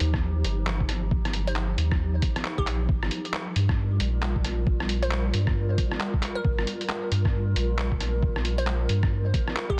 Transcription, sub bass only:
0.01 0.44 D#2 loud
0.45 1.77 G1 medium
1.78 2.21 D#2 loud
2.58 2.88 A#1 loud
2.89 3.10 G1 loud
3.56 3.99 G2 loud
4.01 5.33 A#1 medium
5.34 5.77 G2 loud
6.45 6.66 G1 loud
7.11 7.55 G2 loud
7.56 8.88 A#1 medium
8.89 9.33 G2 loud

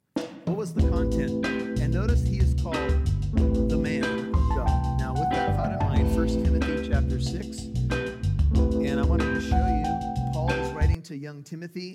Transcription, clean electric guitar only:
1.43 1.60 C4 medium
1.43 1.60 G4 medium
1.43 1.61 B4 medium
2.72 2.89 C4 medium
2.72 2.90 G4 medium
2.72 2.90 B4 medium
4.01 4.18 C4 medium
4.01 4.19 G4 medium
4.01 4.19 B4 medium
5.31 5.48 C4 medium
5.31 5.48 G4 medium
5.31 5.49 B4 medium
6.61 6.77 C4 medium
6.61 6.78 G4 medium
6.61 6.78 B4 medium
7.90 8.07 C4 medium
7.90 8.07 G4 medium
7.90 8.08 B4 medium
9.19 9.36 C4 medium
9.19 9.36 G4 medium
9.19 9.37 B4 medium
10.48 10.65 C4 medium
10.48 10.66 G4 medium
10.48 10.66 B4 medium

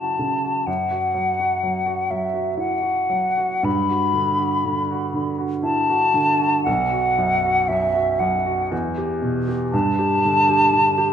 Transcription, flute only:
0.00 0.68 A5 medium
0.67 2.12 F#5 medium
2.11 2.58 E5 medium
2.59 3.66 F#5 medium
3.65 5.37 B5 medium
5.64 6.62 A5 medium
6.64 7.70 F#5 medium
7.68 8.21 E5 medium
8.19 8.71 F#5 medium
9.72 11.13 A5 loud

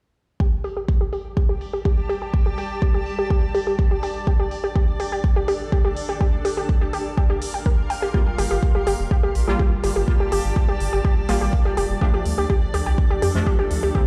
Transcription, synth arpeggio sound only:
0.40 0.52 G4 medium
0.64 0.75 G4 loud
0.77 0.88 G4 medium
1.01 1.11 G4 medium
1.13 1.24 G4 loud
1.37 1.48 G4 loud
1.49 1.60 G4 medium
1.73 1.84 G4 medium
1.85 1.97 G4 medium
2.09 2.21 G4 loud
2.22 2.33 G4 medium
2.46 2.57 G4 loud
2.58 2.70 G4 medium
2.82 2.93 G4 medium
2.94 3.06 G4 medium
3.19 3.29 G4 loud
3.30 3.42 G4 loud
3.55 3.66 G4 loud
3.67 3.78 G4 loud
3.91 4.02 G4 loud
4.03 4.15 G4 loud
4.27 4.38 G4 loud
4.40 4.51 G4 loud
4.64 4.74 G4 medium
4.76 4.87 G4 medium
5.00 5.11 G4 loud
5.12 5.23 G4 loud
5.36 5.47 G4 loud
5.48 5.60 G4 loud
5.72 5.84 G4 loud
5.85 5.96 G4 loud
6.09 6.19 G4 medium
6.21 6.32 G4 medium
6.45 6.56 G4 loud
6.57 6.68 G4 medium
6.81 6.92 G4 medium
6.93 7.05 G4 loud
7.17 7.29 G4 medium
7.30 7.41 G4 loud
7.54 7.65 G5 medium
7.66 7.74 A#4 medium
7.90 7.98 G5 medium
8.02 8.07 G4 loud
8.14 8.26 G4 loud
8.38 8.50 G4 loud
8.51 8.62 G4 loud
8.75 8.86 G4 loud
8.87 8.99 G4 loud
9.11 9.22 G4 loud
9.23 9.35 G4 loud
9.48 9.58 G4 loud
9.59 9.71 G4 loud
9.84 9.95 G4 loud
9.96 10.07 G4 medium
10.20 10.31 G4 loud
10.32 10.44 G4 loud
10.56 10.67 G4 loud
10.69 10.80 G4 medium
10.93 11.03 G4 loud
11.05 11.16 G4 loud
11.29 11.40 G4 loud
11.41 11.52 G4 loud
11.65 11.76 G4 loud
11.77 11.89 G4 loud
12.01 12.13 G4 loud
12.14 12.25 G4 loud
12.38 12.49 G4 medium
12.50 12.62 G4 loud
12.74 12.85 G4 loud
12.86 12.98 G4 loud
13.11 13.21 G4 loud
13.22 13.34 G4 loud
13.47 13.58 G4 loud
13.59 13.70 G4 loud
13.83 13.94 G4 loud
13.95 14.07 G4 loud

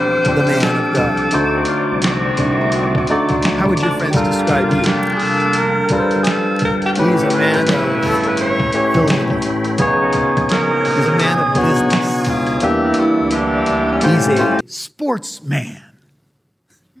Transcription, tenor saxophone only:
0.00 0.65 C5 loud
0.64 0.98 A4 loud
0.98 1.64 A4 medium
3.83 3.95 D4 medium
4.10 4.18 G4 medium
4.17 4.89 F4 medium
4.87 5.15 G4 medium
5.16 5.24 G#4 medium
5.22 5.59 A4 loud
5.57 5.92 A#4 loud
5.93 6.20 A#4 medium
6.23 6.31 G#4 medium
6.29 6.63 A4 medium
6.65 6.74 A#4 medium
6.86 6.89 G4 medium
6.94 7.02 F#4 medium
7.00 7.37 G4 medium
7.35 7.47 B4 medium
7.49 7.58 A#4 medium
7.57 8.04 B4 loud
8.06 8.29 A4 medium
8.27 8.39 B4 loud
8.41 9.06 C#5 loud
10.52 11.25 A#4 loud
11.24 11.60 G#4 loud
11.58 12.31 F#4 loud
12.29 12.66 F4 medium
12.64 13.01 G4 medium
13.00 13.36 E4 medium
13.35 13.91 D4 medium
13.92 14.61 C#4 medium

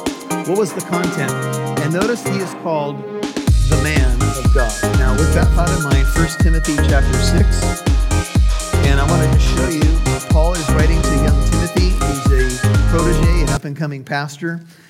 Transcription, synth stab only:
0.30 0.41 F3 medium
0.30 0.41 D#4 medium
0.30 0.41 G4 medium
0.30 0.41 G#4 medium
0.30 0.41 G5 loud
0.93 1.25 F3 medium
0.93 1.25 D#4 medium
0.93 1.25 G4 medium
0.93 1.25 G#4 medium
0.93 1.25 F5 loud
1.28 1.74 C3 medium
1.28 1.74 C4 medium
1.28 1.74 G4 medium
1.28 1.74 A#4 medium
1.28 1.74 D#5 medium
1.77 1.88 C3 medium
1.77 1.88 C4 medium
1.77 1.88 G4 medium
1.77 1.88 A#4 medium
1.77 1.88 D#5 medium
2.25 2.36 C3 medium
2.25 2.36 C4 medium
2.25 2.36 G4 medium
2.25 2.36 A#4 medium
2.25 2.36 F5 loud
3.72 3.83 G#2 medium
3.72 3.83 C4 medium
3.72 3.83 G4 medium
3.72 3.83 G#4 medium
3.72 3.83 D#5 loud
4.21 4.31 G#2 loud
4.21 4.31 C4 medium
4.21 4.31 G4 medium
4.21 4.31 G#4 medium
4.21 4.31 F5 loud
4.83 5.16 G#2 loud
4.83 5.16 C4 medium
4.83 5.15 G4 medium
4.83 5.16 G#4 medium
4.83 5.15 D#5 loud
5.18 5.64 D#3 medium
5.18 5.64 C#4 medium
5.18 5.64 G#4 medium
5.18 5.64 A#4 medium
5.18 5.64 D#5 medium
5.67 5.78 D#3 medium
5.67 5.78 C#4 medium
5.67 5.78 G#4 medium
5.67 5.78 A#4 medium
5.67 5.78 D#5 loud
6.16 6.27 D#3 loud
6.16 6.27 C#4 medium
6.16 6.27 G#4 medium
6.16 6.27 A#4 medium
6.16 6.27 F5 loud
6.78 7.11 D#3 medium
6.78 7.11 C#4 medium
6.78 7.11 G#4 medium
6.78 7.11 A#4 medium
6.78 7.11 D#5 loud
7.13 7.59 F3 medium
7.13 7.59 D#4 medium
7.13 7.59 G4 medium
7.13 7.59 G#4 medium
7.13 7.59 F5 loud
7.62 7.73 F3 medium
7.62 7.73 D#4 medium
7.62 7.73 G4 medium
7.62 7.73 G#4 medium
7.62 7.73 F5 loud
8.11 8.22 F3 loud
8.11 8.22 D#4 medium
8.11 8.22 G4 medium
8.11 8.22 G#4 medium
8.11 8.22 G5 loud
8.73 9.06 F3 medium
8.73 9.06 D#4 medium
8.73 9.06 G4 medium
8.73 9.06 G#4 medium
8.73 9.06 F5 loud
9.08 9.55 C3 medium
9.08 9.55 C4 medium
9.08 9.55 G4 medium
9.08 9.55 A#4 medium
9.08 9.55 D#5 medium
9.57 9.68 C3 medium
9.57 9.68 C4 medium
9.57 9.68 G4 medium
9.57 9.68 A#4 medium
9.57 9.68 D#5 loud
10.06 10.17 C3 loud
10.06 10.17 C4 medium
10.06 10.17 G4 medium
10.06 10.17 A#4 medium
10.06 10.17 F5 loud
10.68 11.01 C3 medium
10.68 11.01 C4 medium
10.68 11.01 G4 medium
10.68 11.01 A#4 medium
10.68 11.01 D#5 loud
11.03 11.50 G#2 medium
11.03 11.50 C4 medium
11.03 11.50 G4 medium
11.03 11.50 G#4 medium
11.03 11.50 D#5 loud
11.52 11.63 G#2 medium
11.52 11.63 C4 medium
11.52 11.63 G4 medium
11.52 11.63 G#4 medium
11.52 11.63 D#5 loud
12.01 12.12 G#2 medium
12.01 12.12 C4 medium
12.01 12.12 G4 medium
12.01 12.12 G#4 medium
12.01 12.12 F5 loud
12.63 12.96 G#2 loud
12.63 12.96 C4 medium
12.63 12.96 G4 medium
12.63 12.96 G#4 medium
12.63 12.96 D#5 loud
12.99 13.45 D#3 medium
12.99 13.45 C#4 medium
12.99 13.45 G#4 medium
12.99 13.45 A#4 medium
12.99 13.45 D#5 loud
13.47 13.57 D#3 medium
13.47 13.57 C#4 medium
13.47 13.57 G#4 medium
13.47 13.57 A#4 medium
13.47 13.57 D#5 loud

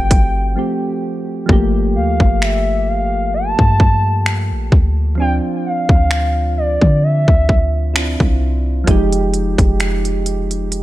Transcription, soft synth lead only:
0.00 1.03 G5 loud
1.95 2.43 F5 medium
2.42 2.90 E5 medium
2.88 3.34 F5 medium
3.34 4.68 A5 loud
5.19 5.33 G5 loud
5.65 6.53 F5 loud
6.57 7.04 D5 medium
7.03 7.95 E5 medium

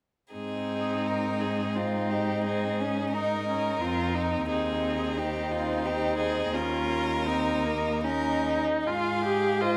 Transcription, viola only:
0.34 1.78 C4 soft
1.76 3.13 D#4 soft
3.14 3.47 D#4 soft
3.48 3.81 C#4 soft
3.82 4.47 C4 soft
4.49 5.20 C4 soft
5.18 6.56 D#4 soft
6.55 7.27 C#4 soft
7.26 7.67 C4 soft
7.66 8.04 A#3 soft
8.05 8.88 D#4 soft
8.87 9.24 F4 soft
9.24 9.62 G4 soft
9.61 9.77 F4 soft

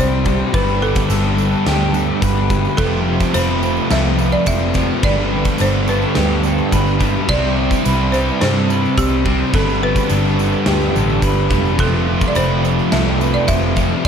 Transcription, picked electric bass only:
0.00 0.41 C2 medium
0.54 0.98 G1 loud
1.10 1.54 G1 loud
1.67 2.10 D2 loud
2.22 2.66 G1 medium
2.78 3.22 F1 loud
3.35 3.78 F1 loud
3.91 4.35 C2 loud
4.47 4.91 F1 medium
5.03 5.47 G1 loud
5.60 6.04 G1 loud
6.17 6.60 D2 loud
6.73 7.16 G1 medium
7.29 7.72 C2 loud
7.86 8.29 C2 loud
8.42 8.85 G2 loud
8.98 9.41 C2 loud
9.54 9.97 G1 loud
10.11 10.54 G1 loud
10.67 10.89 D2 loud
10.95 11.20 A1 medium
11.23 11.48 G1 medium
11.51 11.76 F1 medium
11.79 12.23 F1 loud
12.36 12.79 F1 loud
12.93 13.36 C2 medium
13.49 13.92 F1 loud

